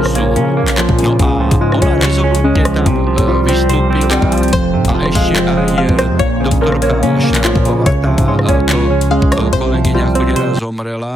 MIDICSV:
0, 0, Header, 1, 6, 480
1, 0, Start_track
1, 0, Tempo, 416667
1, 1375, Time_signature, 4, 2, 24, 8
1, 12201, End_track
2, 0, Start_track
2, 0, Title_t, "Synth pluck"
2, 0, Program_c, 0, 84
2, 5215, Note_on_c, 0, 72, 113
2, 5667, Note_off_c, 0, 72, 0
2, 6654, Note_on_c, 0, 77, 86
2, 6883, Note_off_c, 0, 77, 0
2, 6894, Note_on_c, 0, 72, 82
2, 7123, Note_off_c, 0, 72, 0
2, 7135, Note_on_c, 0, 73, 111
2, 7587, Note_off_c, 0, 73, 0
2, 9056, Note_on_c, 0, 73, 99
2, 9507, Note_off_c, 0, 73, 0
2, 10493, Note_on_c, 0, 77, 88
2, 10722, Note_off_c, 0, 77, 0
2, 10735, Note_on_c, 0, 73, 73
2, 10963, Note_off_c, 0, 73, 0
2, 10977, Note_on_c, 0, 72, 116
2, 11427, Note_off_c, 0, 72, 0
2, 12201, End_track
3, 0, Start_track
3, 0, Title_t, "Synth keys"
3, 0, Program_c, 1, 88
3, 0, Note_on_c, 1, 58, 82
3, 0, Note_on_c, 1, 70, 98
3, 180, Note_on_c, 1, 73, 89
3, 403, Note_off_c, 1, 58, 0
3, 417, Note_on_c, 1, 58, 91
3, 642, Note_off_c, 1, 58, 0
3, 655, Note_on_c, 1, 58, 82
3, 896, Note_on_c, 1, 65, 83
3, 1376, Note_off_c, 1, 58, 0
3, 1376, Note_off_c, 1, 65, 0
3, 1377, Note_on_c, 1, 49, 95
3, 1378, Note_off_c, 1, 73, 0
3, 1380, Note_off_c, 1, 70, 0
3, 1602, Note_off_c, 1, 49, 0
3, 1615, Note_on_c, 1, 49, 81
3, 1854, Note_on_c, 1, 65, 93
3, 2096, Note_on_c, 1, 73, 93
3, 2311, Note_off_c, 1, 49, 0
3, 2325, Note_on_c, 1, 49, 83
3, 2566, Note_off_c, 1, 49, 0
3, 2579, Note_on_c, 1, 49, 78
3, 2809, Note_on_c, 1, 61, 92
3, 3293, Note_off_c, 1, 61, 0
3, 3295, Note_off_c, 1, 65, 0
3, 3296, Note_off_c, 1, 73, 0
3, 3297, Note_on_c, 1, 48, 96
3, 3298, Note_off_c, 1, 49, 0
3, 3516, Note_off_c, 1, 48, 0
3, 3530, Note_on_c, 1, 48, 86
3, 3779, Note_on_c, 1, 65, 92
3, 4014, Note_on_c, 1, 72, 86
3, 4238, Note_off_c, 1, 48, 0
3, 4252, Note_on_c, 1, 48, 87
3, 4483, Note_off_c, 1, 48, 0
3, 4497, Note_on_c, 1, 48, 85
3, 4736, Note_on_c, 1, 60, 92
3, 5215, Note_off_c, 1, 72, 0
3, 5216, Note_off_c, 1, 48, 0
3, 5216, Note_off_c, 1, 60, 0
3, 5217, Note_off_c, 1, 65, 0
3, 5220, Note_on_c, 1, 53, 93
3, 5441, Note_off_c, 1, 53, 0
3, 5455, Note_on_c, 1, 53, 76
3, 5697, Note_on_c, 1, 65, 92
3, 5945, Note_on_c, 1, 77, 91
3, 6162, Note_off_c, 1, 53, 0
3, 6176, Note_on_c, 1, 53, 87
3, 6404, Note_off_c, 1, 53, 0
3, 6418, Note_on_c, 1, 53, 77
3, 6660, Note_on_c, 1, 60, 83
3, 7130, Note_on_c, 1, 58, 100
3, 7137, Note_off_c, 1, 53, 0
3, 7137, Note_off_c, 1, 65, 0
3, 7138, Note_off_c, 1, 60, 0
3, 7140, Note_off_c, 1, 77, 0
3, 7367, Note_off_c, 1, 58, 0
3, 7381, Note_on_c, 1, 58, 82
3, 7624, Note_on_c, 1, 70, 98
3, 7860, Note_on_c, 1, 73, 93
3, 8083, Note_off_c, 1, 58, 0
3, 8097, Note_on_c, 1, 58, 94
3, 8322, Note_off_c, 1, 58, 0
3, 8336, Note_on_c, 1, 58, 82
3, 8575, Note_on_c, 1, 65, 86
3, 9056, Note_off_c, 1, 58, 0
3, 9056, Note_off_c, 1, 65, 0
3, 9057, Note_on_c, 1, 49, 100
3, 9058, Note_off_c, 1, 73, 0
3, 9060, Note_off_c, 1, 70, 0
3, 9282, Note_off_c, 1, 49, 0
3, 9296, Note_on_c, 1, 49, 81
3, 9534, Note_on_c, 1, 65, 95
3, 9776, Note_on_c, 1, 73, 93
3, 9992, Note_off_c, 1, 49, 0
3, 10005, Note_on_c, 1, 49, 83
3, 10245, Note_off_c, 1, 49, 0
3, 10259, Note_on_c, 1, 49, 78
3, 10489, Note_on_c, 1, 61, 89
3, 10973, Note_off_c, 1, 61, 0
3, 10975, Note_off_c, 1, 65, 0
3, 10976, Note_off_c, 1, 73, 0
3, 10978, Note_off_c, 1, 49, 0
3, 10978, Note_on_c, 1, 48, 94
3, 11197, Note_off_c, 1, 48, 0
3, 11211, Note_on_c, 1, 48, 83
3, 11459, Note_on_c, 1, 65, 91
3, 11693, Note_on_c, 1, 72, 89
3, 11917, Note_off_c, 1, 48, 0
3, 11931, Note_on_c, 1, 48, 87
3, 12162, Note_off_c, 1, 48, 0
3, 12201, Note_off_c, 1, 65, 0
3, 12201, Note_off_c, 1, 72, 0
3, 12201, End_track
4, 0, Start_track
4, 0, Title_t, "Clean electric guitar"
4, 0, Program_c, 2, 27
4, 0, Note_on_c, 2, 46, 99
4, 0, Note_on_c, 2, 49, 84
4, 0, Note_on_c, 2, 53, 84
4, 175, Note_on_c, 2, 58, 98
4, 415, Note_on_c, 2, 61, 88
4, 643, Note_off_c, 2, 58, 0
4, 656, Note_off_c, 2, 46, 0
4, 657, Note_on_c, 2, 58, 80
4, 883, Note_off_c, 2, 53, 0
4, 896, Note_off_c, 2, 49, 0
4, 896, Note_on_c, 2, 53, 98
4, 1136, Note_on_c, 2, 49, 72
4, 1363, Note_off_c, 2, 49, 0
4, 1375, Note_off_c, 2, 61, 0
4, 1376, Note_off_c, 2, 53, 0
4, 1377, Note_off_c, 2, 58, 0
4, 1377, Note_on_c, 2, 49, 97
4, 1617, Note_on_c, 2, 53, 75
4, 1856, Note_on_c, 2, 56, 81
4, 2096, Note_on_c, 2, 61, 99
4, 2336, Note_on_c, 2, 73, 83
4, 2563, Note_off_c, 2, 61, 0
4, 2576, Note_off_c, 2, 49, 0
4, 2576, Note_on_c, 2, 61, 83
4, 2803, Note_off_c, 2, 56, 0
4, 2816, Note_off_c, 2, 53, 0
4, 2817, Note_on_c, 2, 56, 93
4, 3057, Note_on_c, 2, 53, 83
4, 3296, Note_off_c, 2, 53, 0
4, 3296, Note_off_c, 2, 56, 0
4, 3296, Note_off_c, 2, 61, 0
4, 3296, Note_off_c, 2, 73, 0
4, 3296, Note_on_c, 2, 48, 91
4, 3537, Note_on_c, 2, 53, 77
4, 3776, Note_on_c, 2, 55, 85
4, 4016, Note_on_c, 2, 60, 98
4, 4258, Note_on_c, 2, 72, 87
4, 4482, Note_off_c, 2, 60, 0
4, 4496, Note_off_c, 2, 48, 0
4, 4496, Note_on_c, 2, 60, 80
4, 4723, Note_off_c, 2, 55, 0
4, 4736, Note_off_c, 2, 53, 0
4, 4737, Note_on_c, 2, 55, 96
4, 4977, Note_on_c, 2, 53, 78
4, 5216, Note_off_c, 2, 53, 0
4, 5216, Note_off_c, 2, 55, 0
4, 5216, Note_off_c, 2, 60, 0
4, 5216, Note_on_c, 2, 41, 89
4, 5217, Note_off_c, 2, 72, 0
4, 5456, Note_on_c, 2, 48, 79
4, 5696, Note_on_c, 2, 53, 82
4, 5936, Note_on_c, 2, 56, 94
4, 6176, Note_on_c, 2, 60, 91
4, 6402, Note_off_c, 2, 56, 0
4, 6416, Note_off_c, 2, 41, 0
4, 6416, Note_on_c, 2, 56, 80
4, 6642, Note_off_c, 2, 53, 0
4, 6656, Note_off_c, 2, 48, 0
4, 6656, Note_on_c, 2, 53, 88
4, 6896, Note_on_c, 2, 48, 75
4, 7136, Note_off_c, 2, 48, 0
4, 7136, Note_off_c, 2, 53, 0
4, 7136, Note_off_c, 2, 56, 0
4, 7136, Note_off_c, 2, 60, 0
4, 7136, Note_on_c, 2, 46, 95
4, 7376, Note_on_c, 2, 49, 85
4, 7616, Note_on_c, 2, 53, 83
4, 7856, Note_on_c, 2, 58, 98
4, 8096, Note_on_c, 2, 61, 90
4, 8323, Note_off_c, 2, 58, 0
4, 8336, Note_off_c, 2, 46, 0
4, 8337, Note_on_c, 2, 58, 77
4, 8562, Note_off_c, 2, 53, 0
4, 8576, Note_off_c, 2, 49, 0
4, 8576, Note_on_c, 2, 53, 97
4, 8817, Note_on_c, 2, 49, 72
4, 9044, Note_off_c, 2, 49, 0
4, 9056, Note_off_c, 2, 53, 0
4, 9056, Note_off_c, 2, 58, 0
4, 9056, Note_off_c, 2, 61, 0
4, 9058, Note_on_c, 2, 49, 98
4, 9298, Note_on_c, 2, 53, 75
4, 9538, Note_on_c, 2, 56, 80
4, 9777, Note_on_c, 2, 61, 101
4, 10018, Note_on_c, 2, 73, 84
4, 10243, Note_off_c, 2, 61, 0
4, 10257, Note_off_c, 2, 49, 0
4, 10257, Note_on_c, 2, 61, 82
4, 10483, Note_off_c, 2, 56, 0
4, 10497, Note_off_c, 2, 53, 0
4, 10497, Note_on_c, 2, 56, 94
4, 10736, Note_on_c, 2, 53, 79
4, 10976, Note_off_c, 2, 53, 0
4, 10976, Note_off_c, 2, 56, 0
4, 10976, Note_off_c, 2, 61, 0
4, 10977, Note_off_c, 2, 73, 0
4, 10978, Note_on_c, 2, 48, 88
4, 11217, Note_on_c, 2, 53, 79
4, 11457, Note_on_c, 2, 55, 81
4, 11696, Note_on_c, 2, 60, 95
4, 11935, Note_on_c, 2, 72, 85
4, 12162, Note_off_c, 2, 60, 0
4, 12177, Note_off_c, 2, 48, 0
4, 12201, Note_off_c, 2, 53, 0
4, 12201, Note_off_c, 2, 55, 0
4, 12201, Note_off_c, 2, 72, 0
4, 12201, End_track
5, 0, Start_track
5, 0, Title_t, "808-style bass"
5, 0, Program_c, 3, 38
5, 0, Note_on_c, 3, 34, 110
5, 416, Note_on_c, 3, 49, 101
5, 433, Note_off_c, 3, 34, 0
5, 720, Note_on_c, 3, 34, 105
5, 737, Note_off_c, 3, 49, 0
5, 1008, Note_off_c, 3, 34, 0
5, 1023, Note_on_c, 3, 46, 102
5, 1362, Note_off_c, 3, 46, 0
5, 1376, Note_on_c, 3, 37, 115
5, 1728, Note_off_c, 3, 37, 0
5, 1744, Note_on_c, 3, 44, 109
5, 2082, Note_off_c, 3, 44, 0
5, 2096, Note_on_c, 3, 37, 104
5, 2909, Note_off_c, 3, 37, 0
5, 2943, Note_on_c, 3, 37, 106
5, 3282, Note_off_c, 3, 37, 0
5, 3295, Note_on_c, 3, 36, 115
5, 3648, Note_off_c, 3, 36, 0
5, 3663, Note_on_c, 3, 36, 107
5, 4817, Note_off_c, 3, 36, 0
5, 4864, Note_on_c, 3, 36, 101
5, 5202, Note_off_c, 3, 36, 0
5, 5217, Note_on_c, 3, 29, 108
5, 5456, Note_on_c, 3, 44, 98
5, 5473, Note_off_c, 3, 29, 0
5, 5577, Note_off_c, 3, 44, 0
5, 5583, Note_on_c, 3, 29, 105
5, 5922, Note_off_c, 3, 29, 0
5, 5936, Note_on_c, 3, 28, 101
5, 6749, Note_off_c, 3, 28, 0
5, 6783, Note_on_c, 3, 36, 106
5, 7023, Note_on_c, 3, 41, 102
5, 7040, Note_off_c, 3, 36, 0
5, 7130, Note_off_c, 3, 41, 0
5, 7136, Note_on_c, 3, 34, 118
5, 7489, Note_off_c, 3, 34, 0
5, 7503, Note_on_c, 3, 34, 110
5, 8096, Note_on_c, 3, 49, 99
5, 8113, Note_off_c, 3, 34, 0
5, 8399, Note_on_c, 3, 34, 104
5, 8416, Note_off_c, 3, 49, 0
5, 8688, Note_off_c, 3, 34, 0
5, 8703, Note_on_c, 3, 46, 101
5, 9042, Note_off_c, 3, 46, 0
5, 9056, Note_on_c, 3, 37, 117
5, 9408, Note_off_c, 3, 37, 0
5, 9424, Note_on_c, 3, 44, 109
5, 9762, Note_off_c, 3, 44, 0
5, 9776, Note_on_c, 3, 37, 100
5, 10589, Note_off_c, 3, 37, 0
5, 10623, Note_on_c, 3, 37, 102
5, 10962, Note_off_c, 3, 37, 0
5, 10976, Note_on_c, 3, 36, 112
5, 11328, Note_off_c, 3, 36, 0
5, 11343, Note_on_c, 3, 36, 105
5, 11912, Note_off_c, 3, 36, 0
5, 12201, End_track
6, 0, Start_track
6, 0, Title_t, "Drums"
6, 64, Note_on_c, 9, 37, 73
6, 176, Note_on_c, 9, 42, 90
6, 179, Note_off_c, 9, 37, 0
6, 291, Note_off_c, 9, 42, 0
6, 416, Note_on_c, 9, 42, 75
6, 531, Note_off_c, 9, 42, 0
6, 783, Note_on_c, 9, 39, 74
6, 783, Note_on_c, 9, 42, 87
6, 896, Note_off_c, 9, 39, 0
6, 896, Note_off_c, 9, 42, 0
6, 896, Note_on_c, 9, 39, 107
6, 896, Note_on_c, 9, 42, 82
6, 1011, Note_off_c, 9, 39, 0
6, 1011, Note_off_c, 9, 42, 0
6, 1023, Note_on_c, 9, 36, 106
6, 1136, Note_on_c, 9, 42, 72
6, 1138, Note_off_c, 9, 36, 0
6, 1251, Note_off_c, 9, 42, 0
6, 1376, Note_on_c, 9, 36, 126
6, 1376, Note_on_c, 9, 42, 81
6, 1491, Note_off_c, 9, 36, 0
6, 1491, Note_off_c, 9, 42, 0
6, 1743, Note_on_c, 9, 36, 96
6, 1743, Note_on_c, 9, 42, 75
6, 1858, Note_off_c, 9, 36, 0
6, 1859, Note_off_c, 9, 42, 0
6, 1984, Note_on_c, 9, 37, 73
6, 2095, Note_on_c, 9, 36, 96
6, 2096, Note_on_c, 9, 42, 87
6, 2099, Note_off_c, 9, 37, 0
6, 2211, Note_off_c, 9, 36, 0
6, 2211, Note_off_c, 9, 42, 0
6, 2335, Note_on_c, 9, 39, 115
6, 2336, Note_on_c, 9, 42, 77
6, 2451, Note_off_c, 9, 39, 0
6, 2451, Note_off_c, 9, 42, 0
6, 2703, Note_on_c, 9, 42, 88
6, 2818, Note_off_c, 9, 42, 0
6, 2943, Note_on_c, 9, 36, 106
6, 3055, Note_on_c, 9, 37, 101
6, 3056, Note_on_c, 9, 42, 71
6, 3058, Note_off_c, 9, 36, 0
6, 3171, Note_off_c, 9, 37, 0
6, 3171, Note_off_c, 9, 42, 0
6, 3295, Note_on_c, 9, 42, 82
6, 3296, Note_on_c, 9, 36, 122
6, 3410, Note_off_c, 9, 42, 0
6, 3411, Note_off_c, 9, 36, 0
6, 3663, Note_on_c, 9, 36, 97
6, 3663, Note_on_c, 9, 42, 76
6, 3778, Note_off_c, 9, 36, 0
6, 3778, Note_off_c, 9, 42, 0
6, 4016, Note_on_c, 9, 42, 87
6, 4131, Note_off_c, 9, 42, 0
6, 4256, Note_on_c, 9, 42, 77
6, 4371, Note_off_c, 9, 42, 0
6, 4624, Note_on_c, 9, 42, 88
6, 4737, Note_off_c, 9, 42, 0
6, 4737, Note_on_c, 9, 39, 106
6, 4737, Note_on_c, 9, 42, 82
6, 4852, Note_off_c, 9, 39, 0
6, 4852, Note_off_c, 9, 42, 0
6, 4864, Note_on_c, 9, 36, 106
6, 4977, Note_on_c, 9, 42, 74
6, 4979, Note_off_c, 9, 36, 0
6, 5041, Note_off_c, 9, 42, 0
6, 5041, Note_on_c, 9, 42, 63
6, 5105, Note_off_c, 9, 42, 0
6, 5105, Note_on_c, 9, 42, 52
6, 5161, Note_off_c, 9, 42, 0
6, 5161, Note_on_c, 9, 42, 41
6, 5217, Note_off_c, 9, 42, 0
6, 5217, Note_on_c, 9, 36, 119
6, 5217, Note_on_c, 9, 42, 81
6, 5332, Note_off_c, 9, 36, 0
6, 5332, Note_off_c, 9, 42, 0
6, 5584, Note_on_c, 9, 36, 96
6, 5584, Note_on_c, 9, 42, 74
6, 5699, Note_off_c, 9, 36, 0
6, 5699, Note_off_c, 9, 42, 0
6, 5825, Note_on_c, 9, 37, 75
6, 5936, Note_on_c, 9, 36, 98
6, 5937, Note_on_c, 9, 42, 88
6, 5940, Note_off_c, 9, 37, 0
6, 6051, Note_off_c, 9, 36, 0
6, 6052, Note_off_c, 9, 42, 0
6, 6176, Note_on_c, 9, 39, 117
6, 6176, Note_on_c, 9, 42, 79
6, 6291, Note_off_c, 9, 39, 0
6, 6292, Note_off_c, 9, 42, 0
6, 6543, Note_on_c, 9, 42, 89
6, 6658, Note_off_c, 9, 42, 0
6, 6783, Note_on_c, 9, 36, 103
6, 6896, Note_on_c, 9, 37, 99
6, 6896, Note_on_c, 9, 42, 72
6, 6898, Note_off_c, 9, 36, 0
6, 7011, Note_off_c, 9, 37, 0
6, 7011, Note_off_c, 9, 42, 0
6, 7136, Note_on_c, 9, 36, 120
6, 7136, Note_on_c, 9, 42, 80
6, 7251, Note_off_c, 9, 36, 0
6, 7251, Note_off_c, 9, 42, 0
6, 7503, Note_on_c, 9, 36, 92
6, 7503, Note_on_c, 9, 42, 76
6, 7618, Note_off_c, 9, 36, 0
6, 7618, Note_off_c, 9, 42, 0
6, 7745, Note_on_c, 9, 37, 71
6, 7856, Note_on_c, 9, 42, 85
6, 7860, Note_off_c, 9, 37, 0
6, 7971, Note_off_c, 9, 42, 0
6, 8096, Note_on_c, 9, 42, 78
6, 8211, Note_off_c, 9, 42, 0
6, 8463, Note_on_c, 9, 39, 73
6, 8463, Note_on_c, 9, 42, 91
6, 8576, Note_off_c, 9, 39, 0
6, 8576, Note_off_c, 9, 42, 0
6, 8576, Note_on_c, 9, 39, 105
6, 8576, Note_on_c, 9, 42, 82
6, 8691, Note_off_c, 9, 39, 0
6, 8691, Note_off_c, 9, 42, 0
6, 8703, Note_on_c, 9, 36, 103
6, 8816, Note_on_c, 9, 42, 74
6, 8818, Note_off_c, 9, 36, 0
6, 8932, Note_off_c, 9, 42, 0
6, 9056, Note_on_c, 9, 36, 124
6, 9056, Note_on_c, 9, 42, 82
6, 9171, Note_off_c, 9, 36, 0
6, 9172, Note_off_c, 9, 42, 0
6, 9423, Note_on_c, 9, 36, 92
6, 9424, Note_on_c, 9, 42, 74
6, 9539, Note_off_c, 9, 36, 0
6, 9539, Note_off_c, 9, 42, 0
6, 9664, Note_on_c, 9, 37, 73
6, 9776, Note_on_c, 9, 36, 98
6, 9776, Note_on_c, 9, 42, 87
6, 9779, Note_off_c, 9, 37, 0
6, 9891, Note_off_c, 9, 36, 0
6, 9891, Note_off_c, 9, 42, 0
6, 10015, Note_on_c, 9, 39, 121
6, 10016, Note_on_c, 9, 42, 78
6, 10131, Note_off_c, 9, 39, 0
6, 10131, Note_off_c, 9, 42, 0
6, 10383, Note_on_c, 9, 42, 85
6, 10498, Note_off_c, 9, 42, 0
6, 10623, Note_on_c, 9, 36, 103
6, 10735, Note_on_c, 9, 37, 103
6, 10735, Note_on_c, 9, 42, 69
6, 10738, Note_off_c, 9, 36, 0
6, 10850, Note_off_c, 9, 37, 0
6, 10851, Note_off_c, 9, 42, 0
6, 10976, Note_on_c, 9, 36, 120
6, 10976, Note_on_c, 9, 42, 80
6, 11091, Note_off_c, 9, 36, 0
6, 11091, Note_off_c, 9, 42, 0
6, 11343, Note_on_c, 9, 36, 97
6, 11343, Note_on_c, 9, 42, 75
6, 11458, Note_off_c, 9, 36, 0
6, 11458, Note_off_c, 9, 42, 0
6, 11696, Note_on_c, 9, 42, 85
6, 11811, Note_off_c, 9, 42, 0
6, 11936, Note_on_c, 9, 42, 78
6, 12051, Note_off_c, 9, 42, 0
6, 12201, End_track
0, 0, End_of_file